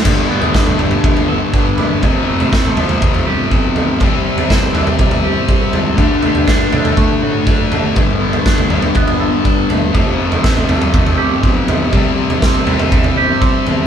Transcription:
<<
  \new Staff \with { instrumentName = "Clean electric guitar" } { \time 4/4 \key g \major \tempo 4 = 121 g8 b8 d'8 g8 b8 a'8 d'8 g8 | f8 a8 c'8 f8 a8 g'8 c'8 f8 | c8 g8 c'8 e8 g8 g'8 c'8 e8 | d8 a8 d'8 d8 a8 fis'8 d'8 d8 |
g8 b8 d'8 g8 b8 a'8 d'8 g8 | f8 a8 c'8 f8 a8 g'8 c'8 f8 | c8 g8 c'8 e8 g8 g'8 c'8 e8 | }
  \new Staff \with { instrumentName = "Distorted electric guitar" } { \clef bass \time 4/4 \key g \major <g, d g>4. <g, d g>2~ <g, d g>8 | <f, c f>4. <f, c f>2~ <f, c f>8 | <c g c'>4. <c g c'>2~ <c g c'>8 | <d a d'>4. <d a d'>2~ <d a d'>8 |
<g, d g>4. <g, d g>2~ <g, d g>8 | <f, c f>4. <f, c f>2~ <f, c f>8 | <c g c'>4. <c g c'>2~ <c g c'>8 | }
  \new Staff \with { instrumentName = "Picked electric bass" } { \clef bass \time 4/4 \key g \major g,,4 g,,8 g,,8 g,,4 g,,8 fis,,8 | f,,8 f,,8 a,,8 c,8 f,,8 c,8 b,,4 | c,4 c,8 c,8 c,4 c,8 cis,8 | d,8 d,8 g,8 a,8 d,8 a,8 fis,,4 |
g,,4 g,,8 g,,8 g,,4 g,,8 e,,8 | f,,8 f,,8 a,,8 c,8 f,,8 c,8 b,,4 | c,4 c,8 c,8 c,4 c,8 e,8 | }
  \new DrumStaff \with { instrumentName = "Drums" } \drummode { \time 4/4 <cymc bd tomfh>8. tomfh16 <bd sn>16 tomfh16 tomfh16 tomfh16 <bd tomfh>16 tomfh8. bd8 tomfh8 | <bd tomfh>8. tomfh16 <bd sn>16 tomfh16 tomfh16 tomfh16 <bd tomfh>16 tomfh8. bd8 tomfh8 | <bd tomfh>8. tomfh16 <bd sn>16 tomfh16 tomfh16 tomfh16 <bd tomfh>16 tomfh8. bd8 tomfh8 | <bd tomfh>8 tomfh16 tomfh16 <bd sn>8 <tomfh toml>16 tomfh16 <bd tomfh>4 bd8 tomfh8 |
<bd tomfh>8. tomfh16 <bd sn>16 tomfh16 tomfh16 tomfh16 <bd tomfh>16 tomfh8. bd8 tomfh8 | <bd tomfh>8. tomfh16 <bd sn>16 tomfh16 tomfh16 tomfh16 <bd tomfh>16 tomfh8. bd8 tomfh8 | <bd tomfh>8. tomfh16 <bd sn>16 tomfh16 tomfh16 tomfh16 <bd tomfh>16 tomfh8. bd8 tomfh8 | }
>>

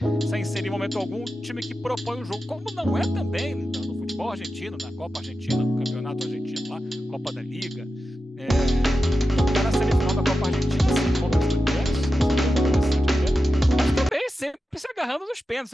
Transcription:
<<
  \new Staff \with { instrumentName = "FM electric piano" } { \time 4/4 \key e \major \tempo 4 = 170 <a, b cis' dis' e' gis'>1~ | <a, b cis' dis' e' gis'>1 | <fis, a b cis' e' gis'>1~ | <fis, a b cis' e' gis'>2.~ <fis, a b cis' e' gis'>8 <b, a cis' dis' fis'>8~ |
<b, a cis' dis' fis'>1~ | <b, a cis' dis' fis'>2.~ <b, a cis' dis' fis'>8 r8 | <b cis' fis' gis'>2~ <b cis' fis' gis'>8 <b cis' fis' gis'>4 <b cis' fis' gis'>8 | <b cis' fis' gis'>2~ <b cis' fis' gis'>8. <b cis' fis' gis'>4~ <b cis' fis' gis'>16 |
<b cis' dis' gis'>2~ <b cis' dis' gis'>8 <b cis' dis' gis'>4 <b cis' dis' fis'>8 | <b cis' dis' gis'>2~ <b cis' dis' gis'>8. <b cis' dis' fis'>4~ <b cis' dis' fis'>16 | }
  \new Staff \with { instrumentName = "Analog synth bass" } { \clef bass \time 4/4 \key e \major r1 | r1 | r1 | r1 |
r1 | r1 | e,,4. e,16 gis,,2~ gis,,16~ | gis,,4. e,16 gis,,4~ gis,,16 b,,8 gis,,8 |
a,,4. e,,16 cis,2~ cis,16~ | cis,4. e,,16 cis,4~ cis,16 cis,4 | }
  \new DrumStaff \with { instrumentName = "Drums" } \drummode { \time 4/4 r8 tamb8 r8 tamb8 r8 tamb16 tamb16 r8 tamb8 | r8 tamb8 r8 tamb16 tamb16 r8 tamb16 tamb16 r8 tamb8 | r8 tamb8 r8 tamb8 r8 tamb16 tamb16 r8 tamb8 | r8 tamb8 r8 tamb8 r8 tamb16 tamb16 r8 tamb8 |
r8 tamb8 r8 tamb8 r8 tamb16 tamb16 r8 tamb8 | r8 tamb8 r8 tamb16 tamb16 r4 r4 | <cymc hh bd>16 sn16 <hh tamb>8 <hh sn>16 sn16 <hh sn tamb>16 <hh sn tamb>16 <hh sn>16 sn16 <hh bd tamb>16 <hh sn tamb>16 <hh sn>8 <hh sn tamb>16 sn16 | <hh bd>16 sn16 <hh sn tamb>8 <hh sn>16 hh16 <hh tamb>16 <hh sn tamb>16 hh16 sn16 <hh hho bd tamb>16 <hh sn tamb>16 <hh sn>16 <bd sn>16 <hh sn tamb>8 |
<hh bd>16 sn16 <hh tamb>8 <hh sn>16 sn16 <hh sn tamb>16 <hh sn tamb>16 <hh sn>16 sn16 <hh bd tamb>16 <hh sn tamb>16 <hh sn>8 <hh sn tamb>16 sn16 | <hh bd>16 sn16 <hh sn tamb>8 <hh sn>16 hh16 <hh tamb>16 <hh sn tamb>16 hh16 sn16 <hh hho bd tamb>16 <hh sn tamb>16 <hh sn>16 <bd sn>16 <hh sn tamb>8 | }
>>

